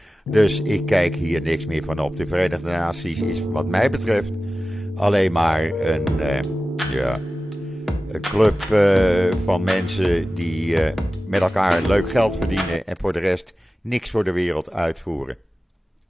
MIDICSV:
0, 0, Header, 1, 5, 480
1, 0, Start_track
1, 0, Key_signature, -1, "minor"
1, 0, Tempo, 722892
1, 191, Time_signature, 4, 2, 24, 8
1, 8473, End_track
2, 0, Start_track
2, 0, Title_t, "Tine electric piano"
2, 0, Program_c, 0, 4
2, 174, Note_on_c, 0, 50, 68
2, 185, Note_on_c, 0, 60, 62
2, 195, Note_on_c, 0, 64, 62
2, 207, Note_on_c, 0, 65, 63
2, 218, Note_on_c, 0, 69, 77
2, 327, Control_c, 0, 64, 127
2, 2076, Note_off_c, 0, 50, 0
2, 2081, Note_off_c, 0, 60, 0
2, 2086, Note_off_c, 0, 64, 0
2, 2092, Note_off_c, 0, 65, 0
2, 2095, Note_on_c, 0, 43, 67
2, 2097, Note_off_c, 0, 69, 0
2, 2106, Note_on_c, 0, 58, 63
2, 2116, Note_on_c, 0, 62, 62
2, 2119, Control_c, 0, 64, 0
2, 2127, Note_on_c, 0, 65, 64
2, 2138, Note_on_c, 0, 69, 77
2, 2240, Control_c, 0, 64, 127
2, 3537, Note_off_c, 0, 69, 0
2, 3557, Note_on_c, 0, 74, 58
2, 3782, Note_off_c, 0, 74, 0
2, 3796, Note_on_c, 0, 70, 68
2, 3925, Note_off_c, 0, 70, 0
2, 3938, Note_on_c, 0, 67, 61
2, 3996, Note_off_c, 0, 43, 0
2, 4002, Note_off_c, 0, 58, 0
2, 4007, Note_off_c, 0, 62, 0
2, 4012, Note_off_c, 0, 65, 0
2, 4017, Note_on_c, 0, 50, 67
2, 4027, Note_on_c, 0, 60, 64
2, 4038, Note_on_c, 0, 64, 64
2, 4039, Control_c, 0, 64, 0
2, 4048, Note_on_c, 0, 65, 65
2, 4059, Note_on_c, 0, 69, 80
2, 4162, Note_off_c, 0, 67, 0
2, 4166, Control_c, 0, 64, 127
2, 5917, Note_off_c, 0, 50, 0
2, 5922, Note_off_c, 0, 60, 0
2, 5927, Note_off_c, 0, 64, 0
2, 5933, Note_off_c, 0, 65, 0
2, 5935, Note_on_c, 0, 43, 68
2, 5938, Note_off_c, 0, 69, 0
2, 5945, Note_on_c, 0, 58, 65
2, 5956, Note_on_c, 0, 62, 69
2, 5957, Control_c, 0, 64, 0
2, 5966, Note_on_c, 0, 65, 68
2, 5977, Note_on_c, 0, 69, 80
2, 6078, Control_c, 0, 64, 127
2, 7836, Note_off_c, 0, 43, 0
2, 7841, Note_off_c, 0, 58, 0
2, 7847, Note_off_c, 0, 62, 0
2, 7852, Note_off_c, 0, 65, 0
2, 7854, Note_on_c, 0, 60, 72
2, 7857, Note_off_c, 0, 69, 0
2, 7868, Note_on_c, 0, 64, 68
2, 7880, Control_c, 0, 64, 0
2, 7883, Note_on_c, 0, 65, 67
2, 7897, Note_on_c, 0, 69, 80
2, 8009, Control_c, 0, 64, 127
2, 8473, Note_off_c, 0, 60, 0
2, 8473, Note_off_c, 0, 64, 0
2, 8473, Note_off_c, 0, 65, 0
2, 8473, Note_off_c, 0, 69, 0
2, 8473, End_track
3, 0, Start_track
3, 0, Title_t, "Analog synth pad"
3, 0, Program_c, 1, 89
3, 7869, Note_on_c, 1, 53, 82
3, 7871, Note_on_c, 1, 60, 70
3, 7871, Note_on_c, 1, 76, 71
3, 7872, Note_on_c, 1, 50, 79
3, 8473, Note_off_c, 1, 50, 0
3, 8473, Note_off_c, 1, 53, 0
3, 8473, Note_off_c, 1, 60, 0
3, 8473, Note_off_c, 1, 76, 0
3, 8473, End_track
4, 0, Start_track
4, 0, Title_t, "808-style bass"
4, 0, Program_c, 2, 38
4, 7870, Note_on_c, 2, 26, 100
4, 8109, Note_on_c, 2, 28, 93
4, 8119, Note_off_c, 2, 26, 0
4, 8242, Note_off_c, 2, 28, 0
4, 8248, Note_on_c, 2, 26, 93
4, 8473, Note_off_c, 2, 26, 0
4, 8473, End_track
5, 0, Start_track
5, 0, Title_t, "Drums"
5, 4031, Note_on_c, 9, 36, 108
5, 4032, Note_on_c, 9, 42, 59
5, 4098, Note_off_c, 9, 36, 0
5, 4098, Note_off_c, 9, 42, 0
5, 4274, Note_on_c, 9, 42, 67
5, 4340, Note_off_c, 9, 42, 0
5, 4507, Note_on_c, 9, 42, 62
5, 4518, Note_on_c, 9, 39, 98
5, 4573, Note_off_c, 9, 42, 0
5, 4584, Note_off_c, 9, 39, 0
5, 4748, Note_on_c, 9, 42, 63
5, 4814, Note_off_c, 9, 42, 0
5, 4994, Note_on_c, 9, 42, 74
5, 5060, Note_off_c, 9, 42, 0
5, 5232, Note_on_c, 9, 36, 88
5, 5299, Note_off_c, 9, 36, 0
5, 5474, Note_on_c, 9, 42, 58
5, 5479, Note_on_c, 9, 39, 99
5, 5540, Note_off_c, 9, 42, 0
5, 5545, Note_off_c, 9, 39, 0
5, 5610, Note_on_c, 9, 36, 89
5, 5677, Note_off_c, 9, 36, 0
5, 5707, Note_on_c, 9, 42, 64
5, 5720, Note_on_c, 9, 39, 58
5, 5773, Note_off_c, 9, 42, 0
5, 5786, Note_off_c, 9, 39, 0
5, 5951, Note_on_c, 9, 36, 108
5, 5952, Note_on_c, 9, 42, 61
5, 6018, Note_off_c, 9, 36, 0
5, 6018, Note_off_c, 9, 42, 0
5, 6191, Note_on_c, 9, 36, 68
5, 6193, Note_on_c, 9, 42, 65
5, 6257, Note_off_c, 9, 36, 0
5, 6259, Note_off_c, 9, 42, 0
5, 6426, Note_on_c, 9, 42, 63
5, 6438, Note_on_c, 9, 39, 99
5, 6493, Note_off_c, 9, 42, 0
5, 6504, Note_off_c, 9, 39, 0
5, 6667, Note_on_c, 9, 42, 61
5, 6672, Note_on_c, 9, 36, 85
5, 6733, Note_off_c, 9, 42, 0
5, 6738, Note_off_c, 9, 36, 0
5, 6913, Note_on_c, 9, 42, 70
5, 6979, Note_off_c, 9, 42, 0
5, 7152, Note_on_c, 9, 36, 84
5, 7218, Note_off_c, 9, 36, 0
5, 7290, Note_on_c, 9, 36, 88
5, 7357, Note_off_c, 9, 36, 0
5, 7393, Note_on_c, 9, 42, 57
5, 7459, Note_off_c, 9, 42, 0
5, 7536, Note_on_c, 9, 38, 53
5, 7603, Note_off_c, 9, 38, 0
5, 7625, Note_on_c, 9, 42, 61
5, 7692, Note_off_c, 9, 42, 0
5, 7776, Note_on_c, 9, 38, 82
5, 7842, Note_off_c, 9, 38, 0
5, 7869, Note_on_c, 9, 42, 59
5, 7870, Note_on_c, 9, 36, 107
5, 7935, Note_off_c, 9, 42, 0
5, 7936, Note_off_c, 9, 36, 0
5, 8111, Note_on_c, 9, 42, 65
5, 8178, Note_off_c, 9, 42, 0
5, 8248, Note_on_c, 9, 36, 88
5, 8314, Note_off_c, 9, 36, 0
5, 8344, Note_on_c, 9, 42, 64
5, 8356, Note_on_c, 9, 39, 102
5, 8411, Note_off_c, 9, 42, 0
5, 8422, Note_off_c, 9, 39, 0
5, 8473, End_track
0, 0, End_of_file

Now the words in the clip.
Dus ik kijk hier niks meer van op. De Verenigde Naties is, wat mij betreft, alleen maar een, uh, ja, een club uh, van mensen die uh, met elkaar leuk geld verdienen en voor de rest niks voor de wereld uitvoeren.